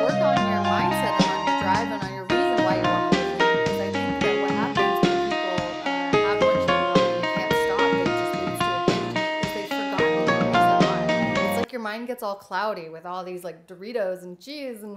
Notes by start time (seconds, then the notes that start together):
Already playing: D#5
0.09 C2 F5, closed hi-hat
0.36 G2 F4 G5, kick, closed hi-hat
0.51 G#5
0.64 F4 A5, closed hi-hat
0.78 C2 A#5
0.91 D#4 C6, closed hi-hat
1.06 A#5
1.19 D#2, snare, closed hi-hat
1.47 C#4, closed hi-hat
1.61 G2
1.74 kick, closed hi-hat
2.02 C3, kick, closed hi-hat
2.30 D#2 D#4 F4, kick, ride
2.57 A#1 D#4, ride
2.70 A#1
2.84 F4, kick, ride
3.12 D#2 G4, snare, ride
3.39 D#4 A#4, snare, ride
3.54 A#1
3.66 G2, kick, snare, ride
3.93 C#4, snare, ride
4.09 D#2
4.21 C#2 C#4 G#4, kick, ride
4.48 G#1, ride
4.63 C#2
4.75 F4 G4, kick, ride
5.03 C#2 F4, snare, ride
5.30 D#4, ride
5.58 kick, ride
5.86 C#4, ride
6.13 A#1 D#4 G#4, kick, ride
6.40 F2 C5, ride
6.55 F2
6.68 F4 C#5, kick, ride
6.95 A#1 C5, snare, ride
7.23 D#4, ride
7.36 F2
7.51 C#2 A#4, kick, ride
7.79 C#4 A#4, ride
7.92 A#1
8.06 A#2 D#4 F4, kick, ride
8.33 F2, ride
8.47 A#1
8.60 F4, kick, ride
8.88 A#1, snare, ride
9.16 D#4, snare, ride
9.43 kick, snare, ride
9.71 C#4, ride
9.98 D#2 F3 A#3 D#4 G4 A#4, kick, ride
10.26 A#1 C#5, ride
10.41 A#1
10.53 F4 F5, kick, ride
10.80 D#2 D#5, snare, ride
11.09 D#4, snare, ride
11.22 A#1
11.35 G2 C#5, kick, snare, ride